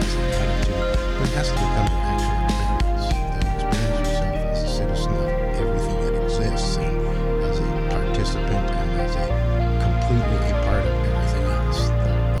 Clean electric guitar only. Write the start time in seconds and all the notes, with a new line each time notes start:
Already playing: F3 F4
0.01 C5
0.32 F4
0.63 D#4
0.94 C5
1.25 F4
1.55 C5
1.86 G#3 C5
2.17 F4
2.47 C5
2.78 F4
3.09 D#3
3.40 G4
3.71 D4
4.02 G4
4.33 D#3
4.64 A#3
4.96 F4
5.27 G4
5.58 F4
5.89 A#3
6.20 F4
6.51 G4
6.81 D#3
7.14 A#3
7.43 F4
7.75 G4
8.06 F4
8.37 A#3
8.68 F4
8.98 G4
9.29 A#2
9.61 A#3
10.22 G#4
10.53 D4
10.85 A#3
11.15 D4
11.46 G#4
11.78 A#2
12.08 A#3